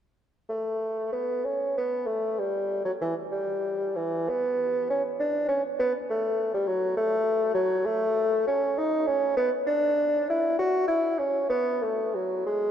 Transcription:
0.50 A3
1.13 B3
1.44 C#4
1.78 B3
2.07 A3
2.39 G3
2.85 F#3
3.01 E3
3.32 G3
3.96 E3
4.29 B3
4.90 C#4
5.20 D4
5.49 C#4
5.80 B3
6.10 A3
6.54 G3
6.68 F#3
6.97 A3
7.54 F#3
7.85 A3
8.47 C#4
8.78 D#4
9.07 C#4
9.37 B3
9.67 D4
10.30 E4
10.59 F#4
10.88 E4
11.19 C#4
11.50 B3
11.83 A3
12.15 F#3
12.46 G#3

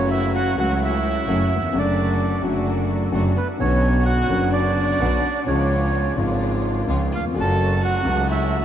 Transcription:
Already playing: F#1 F#2 C#3 F#3 A3 C#4 F#4
0.10 E4 E5
0.35 F#4 F#5
0.54 C#2 C#3 F#3 A3 C#4 F#4
0.59 F#4 F#5
0.80 E4 E5
1.27 F#1 F#2 C#3 F#3 A3 C#4 F#4
1.56 D#2
1.62 E2
1.68 F2 D3
1.73 F#1 F#2 F#3 A3 D4 F#4
1.78 D5
2.41 F#1 F#2 D3 F#3 A3 D4 F#4
3.12 F#1 F#2 D3 F#3 A3 D4 F#4
3.37 B3 B4
3.58 B1 B2 D3 F#3 B3 C#4 F#4 C#5
3.63 F#4
4.04 F#4 F#5
4.28 F#1 F#2 D3 F#3 B3 D4 F#4
4.33 F#4
4.51 D4 D5
4.98 B1 B2 D3 F#3 B3 D4 F#4
5.46 C#2 C#3 F3 G#3 C#4 F4 C#5
6.15 G#1 G#2 C#3 F3 G#3 C#4 F4
6.20 F4
6.87 C#2 C#3 F3 G#3 C#4 F4
7.12 F4 F5
7.17 D#2
7.25 E2
7.30 F2 C#3
7.34 F#1 F#2 F#3 A3 C#4 F#4 A4
7.41 A5
7.82 F#4 F#5
8.02 C#2 C#3 F#3 A3 C#4 F#4
8.28 E4 E5

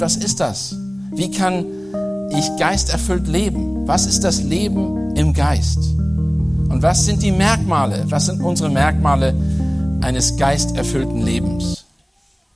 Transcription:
Already playing: A2 F3 A3 C4
0.30 C3
0.72 G3
1.12 D#4
1.54 G4
1.94 G3 D#5
2.34 D#4 G5
2.74 C2 C3
2.95 A#3
3.15 G3
3.34 A#3
3.55 D#4
3.76 A#3
3.95 G2 G3
4.15 A#3
4.36 G3
4.57 A#3
4.76 D#4
4.96 A#3
5.17 D#2
5.36 D#3
5.58 A#2
5.77 D#3
5.99 G3
6.18 D#3
6.39 A#1 A#2
6.59 D#3
6.78 A#2
6.98 D#3
7.17 G3
7.37 D#3
7.58 G#2
7.77 G3
7.99 D#3
8.18 G3
8.40 C4
8.59 G3
8.79 D#2 D#3
8.99 G3
9.20 D#3
9.40 G3
9.60 C4
9.79 G3
10.00 A#1 A#2
10.19 D4
10.39 F3
10.60 D4
10.81 F4
11.02 D4
11.22 F2 F3
11.44 D4
11.64 F3

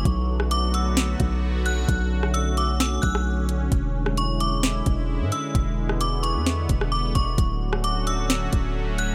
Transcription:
Already playing: F#3
0.05 B1 D3 A3 B3 F#4, kick, closed hi-hat
0.40 cross-stick
0.51 D6, closed hi-hat
0.74 E6, closed hi-hat
0.97 snare, closed hi-hat
1.20 B1, kick, closed hi-hat
1.66 F#6, closed hi-hat
1.89 B1 C#4, kick, closed hi-hat
2.23 cross-stick
2.34 E6, closed hi-hat
2.57 D6, closed hi-hat
2.80 E6, snare, closed hi-hat
3.02 B1 F#6, kick, closed hi-hat
3.15 cross-stick
3.49 closed hi-hat
3.72 E1 G#3 E4, kick, closed hi-hat
4.06 cross-stick
4.17 C#6, closed hi-hat
4.40 D6, closed hi-hat
4.63 snare, closed hi-hat
4.86 E1, kick, closed hi-hat
5.21 G#2
5.32 E6, closed hi-hat
5.55 E1 B3, kick, closed hi-hat
5.89 cross-stick
6.01 D6, closed hi-hat
6.23 C#6, closed hi-hat
6.35 E2
6.46 snare, closed hi-hat
6.69 E1, kick, closed hi-hat
6.81 cross-stick
6.92 D6
7.15 E1 C#6, kick, closed hi-hat
7.38 D1 F#3 A3 C#4 F#4, kick, closed hi-hat
7.73 cross-stick
7.84 D6, closed hi-hat
8.07 E6, closed hi-hat
8.30 snare, closed hi-hat
8.53 D1, kick, closed hi-hat
8.98 F#6, closed hi-hat

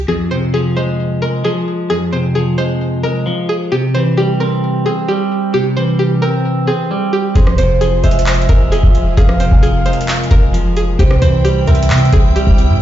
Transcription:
0.08 F2 G#4
0.31 C3 C5
0.54 F3 G#4
0.77 G#3 C5
1.22 G#3 A#4
1.44 F3 G#4
1.90 F2 G#4
2.12 C3 C5
2.35 F3 G#4
2.58 G#3 C5
3.03 G#3 A#4
3.26 F3
3.49 G#4
3.72 C3 G4
3.94 E3 C5
4.17 G3 G4
4.40 C4 A#4
4.86 C4 G#4
5.08 G3 G4
5.54 C3 G4
5.77 E3 C5
5.99 G4
6.22 C4 A#4
6.67 C4 G#4
6.91 G3
7.13 G4
7.35 F1 F2 F3 F4 G#4 C5, kick, closed hi-hat
7.47 cross-stick
7.58 F1 C3 C5, closed hi-hat
7.81 F3 G#4, closed hi-hat
8.04 F1 G#3 C5 E5, closed hi-hat
8.11 closed hi-hat
8.19 closed hi-hat
8.26 clap, closed hi-hat
8.34 closed hi-hat
8.42 closed hi-hat
8.49 F1 G#3 A#4, kick, closed hi-hat
8.72 F3 G#4, closed hi-hat
8.83 F1, kick
8.95 closed hi-hat
9.17 F1 F2 G#4 A#4 F5, kick, closed hi-hat
9.29 cross-stick
9.40 C3 C5, closed hi-hat
9.52 F1, kick
9.63 F3 G#4, closed hi-hat
9.86 G#3 C5, closed hi-hat
9.93 closed hi-hat
10.01 closed hi-hat
10.08 clap, closed hi-hat
10.16 closed hi-hat
10.24 closed hi-hat
10.31 F1 G#3 A#4, kick, closed hi-hat
10.53 F3, closed hi-hat
10.77 G#4, closed hi-hat
10.99 C2 C3 C4 E4 G4 C5 G5, kick, closed hi-hat
11.11 cross-stick
11.22 C2 E3 C5, closed hi-hat
11.44 G3 G4, closed hi-hat
11.67 C2 C4 A#4 E5, closed hi-hat
11.75 closed hi-hat
11.83 closed hi-hat
11.90 C3, clap, closed hi-hat
11.98 closed hi-hat
12.05 closed hi-hat
12.13 C2 C4 G#4, kick, closed hi-hat
12.36 G3 G4, closed hi-hat
12.47 C2, kick
12.58 closed hi-hat
12.70 G2

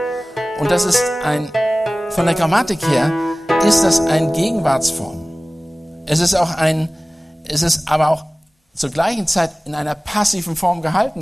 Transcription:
Already playing: B3 E4
0.37 A3
0.65 G#3
0.94 B3
1.54 A3
1.86 G#3
2.18 F#3
2.82 E3
3.49 E2 G#3 B3 E4 G#4

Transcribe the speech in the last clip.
Und das ist ein, von der Grammatik her, ist das eine Gegenwartsform. Es ist auch ein, es ist aber auch zur gleichen Zeit in einer passiven Form gehalten.